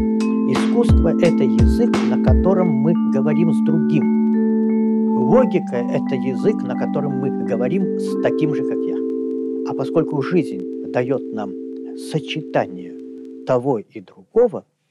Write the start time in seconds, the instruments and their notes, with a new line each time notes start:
Already playing: vibraphone A3 E4 G4 A4
0.20 vibraphone C4, closed hi-hat
0.55 vibraphone A3, snare, clap, closed hi-hat
0.89 vibraphone E4, kick
1.25 vibraphone A3, closed hi-hat
1.58 vibraphone G4, kick, closed hi-hat
1.94 vibraphone A3, snare, clap, closed hi-hat
2.27 vibraphone A4, kick
2.62 vibraphone A3
2.95 vibraphone D4
3.32 vibraphone A3
3.66 vibraphone F#4
4.01 vibraphone A3
4.34 vibraphone A4
4.70 vibraphone A3
5.07 vibraphone A5
5.38 vibraphone G3
5.75 vibraphone B3
6.06 vibraphone G3
6.39 vibraphone D4
6.75 vibraphone G3
7.11 vibraphone G4
7.47 vibraphone G3
7.80 vibraphone A4
8.08 vibraphone C4 E4
8.16 vibraphone G4
8.20 vibraphone A4